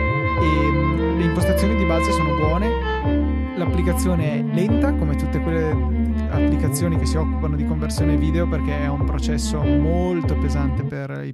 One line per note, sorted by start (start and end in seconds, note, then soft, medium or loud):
0.00 3.00 D3 medium
0.00 3.01 F3 medium
0.00 3.01 E4 medium
0.00 0.95 C5 medium
0.07 0.23 D3 loud
0.22 0.37 D2 loud
0.37 1.36 D2 loud
0.99 1.15 A#4 medium
1.20 1.36 A4 medium
1.40 2.39 D2 loud
1.40 1.57 D5 loud
1.61 2.59 C5 medium
2.43 3.02 C2 loud
2.63 2.80 A#4 medium
2.84 3.00 A4 medium
3.04 3.44 D2 loud
3.04 3.21 D4 loud
3.25 4.24 C4 medium
3.66 4.19 D2 loud
4.17 4.66 D3 medium
4.28 4.44 A#3 medium
4.48 4.65 A3 medium
4.69 5.68 D2 loud
4.69 4.85 D4 loud
4.89 5.88 C4 medium
5.72 6.31 D2 loud
5.92 6.08 A#3 medium
6.13 6.29 A3 medium
6.33 6.66 D2 loud
6.33 6.50 D4 loud
6.54 7.53 C4 medium
6.64 6.81 D3 loud
6.79 6.94 D2 loud
6.95 7.94 D2 loud
7.56 7.73 A#3 medium
7.77 7.93 A3 medium
7.98 8.96 D2 loud
7.98 8.14 D4 medium
8.18 9.17 C4 medium
9.00 9.60 C2 loud
9.21 9.37 A#3 medium
9.41 9.58 A3 medium
9.62 10.01 D2 loud
9.62 9.79 D4 loud
9.82 10.81 C4 medium
10.24 10.76 D2 loud
10.75 10.91 D3 medium
10.85 10.91 A#3 medium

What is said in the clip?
e mh, le impostazioni di base sono buone L'applicazione è lenta, come tutte quelle applicazioni che si occupano di conversione video, perché è un processo molto pesante per i